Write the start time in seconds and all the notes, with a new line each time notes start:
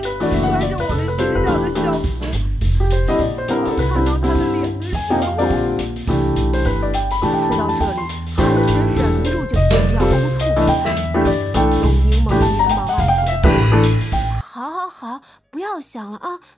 Already playing: G1
0.03 B4, closed hi-hat
0.20 E3 A3 D4 F#4 D5, open hi-hat
0.32 F#1 E5, kick, open hi-hat
0.43 F#5
0.53 E5
0.61 D5, closed hi-hat
0.78 E1 B4, open hi-hat
0.89 F1 A4, kick, open hi-hat
1.08 B4
1.18 G3 C4 F4 A4 C5, closed hi-hat
1.35 F1 B4
1.47 E1 E3 A3 D4 G4, kick, open hi-hat
1.75 E3 A3 D4 G4, closed hi-hat
1.93 open hi-hat
2.04 B1, kick, open hi-hat
2.21 snare
2.32 G1, closed hi-hat
2.61 F1, kick, open hi-hat
2.80 G4
2.90 C5, closed hi-hat
3.08 F2 D3 G3 C4 E4 D#5, open hi-hat
3.19 A#1 D5, kick, open hi-hat
3.38 C5
3.48 D3 G3 C4 E4 A#4, closed hi-hat
3.65 A4, muted upright bass stroke, open hi-hat
3.77 C2 B4, kick, open hi-hat
3.94 D3 G3 C4 E4
4.06 closed hi-hat
4.23 D3 G3 C4 E4, open hi-hat
4.35 G2, kick, open hi-hat
4.64 closed hi-hat
4.81 open hi-hat
4.93 F2 G#5, kick, open hi-hat
5.10 C3 F3 A#3 D#4 G5
5.22 F5, closed hi-hat
5.39 D3 G3 C4 F4 D5, open hi-hat
5.50 A#1, kick, open hi-hat
5.78 A#1, closed hi-hat
5.96 open hi-hat
6.07 C2 E3 A3 D4 G4, kick, open hi-hat
6.36 B1, closed hi-hat
6.53 C5, open hi-hat
6.64 G1 B4, kick, open hi-hat
6.83 D5
6.93 G5, closed hi-hat
7.10 B5, open hi-hat
7.22 B1 E3 A3 D4 G4 A5, kick, open hi-hat
7.34 G5
7.42 A5
7.51 F2 B5, closed hi-hat
7.68 A5, open hi-hat
7.80 E2 G5, kick, open hi-hat
7.98 C6
8.09 closed hi-hat
8.26 open hi-hat
8.38 A1 E3 A3 D4 G4 C5, kick, open hi-hat
8.56 B4
8.67 G#1, closed hi-hat
8.96 E1 A4, kick, open hi-hat
9.24 C5, closed hi-hat
9.42 muted upright bass stroke
9.53 F1 D#5, kick, open hi-hat
9.70 D5, snare, ride
9.99 G3 C4 F4 A4, open hi-hat
10.10 C2 C5, kick, open hi-hat
10.39 D#5, closed hi-hat
10.56 E3 A3 D4 E4, open hi-hat
10.67 E2 G5, kick, open hi-hat
10.85 E5, snare
10.96 closed hi-hat
11.14 E3 A3 D4 G4
11.25 G2 D5, kick, open hi-hat
11.54 B1 E3 A3 D4 A4 G5, closed hi-hat
11.71 open hi-hat
11.83 C2, kick, open hi-hat
12.12 closed hi-hat
12.29 A#1 E3 A3 D4 G4, open hi-hat
12.41 G1 A5, kick, open hi-hat
12.59 A#5
12.66 F#5, closed hi-hat
12.71 G5
12.86 F#5, muted upright bass stroke, open hi-hat
12.98 F1 F5, kick, open hi-hat
13.08 G5
13.18 F5
13.26 E5, closed hi-hat
13.43 E3 A3 D4 G4 B4, kick, crash
13.55 A1
13.72 E3 A3 D4 A4
13.83 closed hi-hat
14.01 muted upright bass stroke, open hi-hat
14.12 A1 G5, kick, open hi-hat